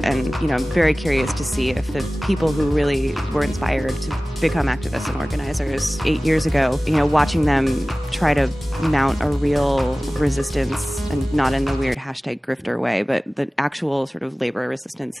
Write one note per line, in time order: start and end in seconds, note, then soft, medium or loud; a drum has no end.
0.00 11.95 G#3 medium
0.00 11.95 F#4 medium
0.00 1.75 B4 medium
0.00 high conga medium
0.00 shaker soft
0.11 0.30 G#1 loud
0.11 0.18 G#2 medium
0.11 cross-stick medium
0.11 open hi-hat loud
0.11 shaker medium
0.24 shaker soft
0.34 0.42 A2 loud
0.34 kick loud
0.34 clap loud
0.34 shaker soft
0.47 0.56 B2 medium
0.47 shaker soft
0.58 0.77 G#1 medium
0.58 open hi-hat loud
0.58 shaker medium
0.71 0.74 G#2 medium
0.71 cross-stick medium
0.71 shaker soft
0.82 0.92 C#3 loud
0.82 kick loud
0.82 shaker soft
0.95 shaker soft
1.05 1.25 G#1 loud
1.05 kick medium
1.05 open hi-hat loud
1.05 shaker medium
1.18 1.27 G#2 medium
1.18 clap soft
1.18 shaker soft
1.28 1.39 G#2 loud
1.28 kick loud
1.28 clap loud
1.28 high conga medium
1.28 shaker soft
1.42 1.48 G#2 medium
1.42 shaker soft
1.52 1.72 D#2 medium
1.52 1.63 G#3 loud
1.52 kick medium
1.52 open hi-hat loud
1.52 shaker medium
1.65 1.71 F#2 loud
1.65 shaker soft
1.76 1.80 G#2 loud
1.76 5.53 G#4 medium
1.76 kick loud
1.76 shaker soft
1.89 1.95 G#2 medium
1.89 high conga medium
1.89 shaker soft
2.00 2.19 G#1 loud
2.00 2.07 G#2 medium
2.00 cross-stick medium
2.00 open hi-hat loud
2.00 shaker medium
2.13 shaker soft
2.23 2.30 A2 loud
2.23 kick loud
2.23 clap loud
2.23 shaker soft
2.36 2.45 B2 medium
2.36 shaker soft
2.47 2.66 G#1 medium
2.47 open hi-hat loud
2.47 high conga soft
2.47 shaker medium
2.60 2.63 G#2 medium
2.60 cross-stick medium
2.60 shaker soft
2.71 2.81 C#3 loud
2.71 kick loud
2.71 shaker soft
2.83 cross-stick medium
2.83 shaker soft
2.94 3.14 G#1 loud
2.94 kick medium
2.94 open hi-hat loud
2.94 shaker medium
3.07 3.16 G#2 medium
3.07 shaker soft
3.17 3.28 G#2 loud
3.17 kick loud
3.17 clap loud
3.17 high conga medium
3.17 shaker soft
3.31 3.37 G#2 medium
3.31 shaker soft
3.41 3.61 D#2 medium
3.41 3.52 G#3 loud
3.41 kick medium
3.41 open hi-hat loud
3.41 shaker medium
3.54 3.60 F#2 loud
3.54 shaker soft
3.65 3.69 G#2 loud
3.65 kick loud
3.65 shaker soft
3.78 3.84 G#2 medium
3.78 high conga medium
3.78 shaker soft
3.89 4.08 G#1 loud
3.89 3.96 G#2 medium
3.89 cross-stick medium
3.89 open hi-hat loud
3.89 shaker medium
4.02 shaker soft
4.12 4.19 A2 loud
4.12 kick loud
4.12 clap loud
4.12 shaker soft
4.25 4.34 B2 medium
4.25 shaker soft
4.36 4.55 G#1 medium
4.36 open hi-hat loud
4.36 shaker medium
4.49 4.52 G#2 medium
4.49 cross-stick medium
4.49 shaker soft
4.60 4.70 C#3 loud
4.60 kick loud
4.60 shaker soft
4.73 shaker soft
4.83 5.03 G#2 loud
4.83 kick medium
4.83 open hi-hat loud
4.83 shaker medium
4.95 5.05 G#3 medium
4.95 clap soft
4.95 shaker soft
5.06 5.14 G#2 loud
5.06 kick loud
5.06 clap loud
5.06 high conga medium
5.06 shaker soft
5.20 5.26 G#2 medium
5.20 shaker soft
5.30 5.50 G#1 medium
5.30 5.35 G#2 loud
5.30 kick medium
5.30 open hi-hat loud
5.30 shaker medium
5.43 5.49 G#2 medium
5.43 shaker soft
5.54 5.58 G#2 loud
5.54 9.31 B4 medium
5.54 kick loud
5.54 ride medium
5.54 shaker soft
5.67 5.73 G#2 medium
5.67 high conga medium
5.67 shaker soft
5.78 5.97 G#1 loud
5.78 5.85 G#2 medium
5.78 cross-stick medium
5.78 open hi-hat loud
5.78 shaker medium
5.91 shaker soft
6.01 6.09 A2 loud
6.01 kick loud
6.01 clap loud
6.01 ride medium
6.01 shaker soft
6.14 6.23 B2 medium
6.14 shaker soft
6.25 6.44 G#1 medium
6.25 open hi-hat loud
6.25 high conga soft
6.25 shaker medium
6.38 6.41 G#2 medium
6.38 cross-stick medium
6.38 shaker soft
6.49 6.59 C#3 loud
6.49 kick loud
6.49 ride medium
6.49 shaker soft
6.61 cross-stick medium
6.61 shaker soft
6.72 6.92 G#1 loud
6.72 kick medium
6.72 open hi-hat loud
6.72 shaker medium
6.85 6.94 G#2 medium
6.85 shaker soft
6.95 7.07 G#2 loud
6.95 kick loud
6.95 clap loud
6.95 ride medium
6.95 high conga medium
6.95 shaker soft
7.09 7.15 G#2 medium
7.09 shaker soft
7.19 7.39 D#2 medium
7.19 7.30 G#3 loud
7.19 kick medium
7.19 open hi-hat loud
7.19 shaker medium
7.32 7.38 F#2 loud
7.32 shaker soft
7.43 7.47 G#2 loud
7.43 kick loud
7.43 ride medium
7.43 shaker soft
7.56 7.62 G#2 medium
7.56 high conga medium
7.56 shaker soft
7.67 7.86 G#1 loud
7.67 7.74 G#2 medium
7.67 cross-stick medium
7.67 open hi-hat loud
7.67 shaker medium
7.80 shaker soft
7.90 7.97 A2 loud
7.90 kick loud
7.90 clap loud
7.90 ride medium
7.90 shaker soft
8.03 8.12 B2 medium
8.03 shaker soft
8.14 8.33 G#1 medium
8.14 open hi-hat loud
8.14 shaker medium
8.27 8.30 G#2 medium
8.27 cross-stick medium
8.27 shaker soft
8.38 8.48 C#3 loud
8.38 kick loud
8.38 ride medium
8.38 shaker soft
8.51 shaker soft
8.61 8.81 G#1 loud
8.61 kick medium
8.61 open hi-hat loud
8.61 shaker medium
8.73 8.83 G#2 medium
8.73 clap soft
8.73 shaker soft
8.84 8.95 G#2 loud
8.84 kick loud
8.84 clap loud
8.84 ride medium
8.84 high conga medium
8.84 shaker soft
8.98 9.04 G#2 medium
8.98 shaker soft
9.08 9.28 D#2 medium
9.08 9.19 G#3 loud
9.08 kick medium
9.08 open hi-hat loud
9.08 shaker medium
9.21 9.27 F#2 loud
9.21 shaker soft
9.32 9.36 G#2 loud
9.32 11.95 G#4 loud
9.32 kick loud
9.32 ride medium
9.32 shaker soft
9.45 9.51 G#2 medium
9.45 high conga medium
9.45 shaker soft
9.56 9.75 G#1 loud
9.56 9.63 G#2 medium
9.56 cross-stick medium
9.56 open hi-hat loud
9.56 shaker medium
9.69 shaker soft
9.79 9.86 A2 loud
9.79 kick loud
9.79 clap loud
9.79 ride medium
9.79 shaker soft
9.92 10.01 B2 medium
9.92 shaker soft
10.03 10.22 G#1 medium
10.03 open hi-hat loud
10.03 high conga soft
10.03 shaker medium
10.16 10.19 G#2 medium
10.16 cross-stick medium
10.16 shaker soft
10.27 10.37 C#3 loud
10.27 kick loud
10.27 ride medium
10.27 shaker soft
10.39 cross-stick medium
10.39 shaker soft
10.50 10.70 G#1 loud
10.50 kick medium
10.50 open hi-hat loud
10.50 shaker medium
10.63 10.72 G#2 medium
10.63 shaker soft
10.73 10.84 G#2 loud
10.73 kick loud
10.73 clap loud
10.73 ride medium
10.73 high conga medium
10.73 shaker soft
10.87 10.93 G#2 medium
10.87 shaker soft
10.97 11.17 D#2 medium
10.97 11.08 G#3 loud
10.97 kick medium
10.97 open hi-hat loud
10.97 shaker medium
11.10 11.16 F#2 loud
11.10 shaker soft
11.21 11.25 G#2 loud
11.21 kick loud
11.21 ride medium
11.21 shaker soft
11.34 11.40 G#2 medium
11.34 high conga medium
11.34 shaker soft
11.45 11.64 G#1 loud
11.45 11.52 G#2 medium
11.45 cross-stick medium
11.45 open hi-hat loud
11.45 shaker medium
11.58 shaker soft
11.68 11.75 A2 loud
11.68 kick loud
11.68 clap loud
11.68 ride medium
11.68 shaker soft
11.81 11.90 B2 medium
11.81 shaker soft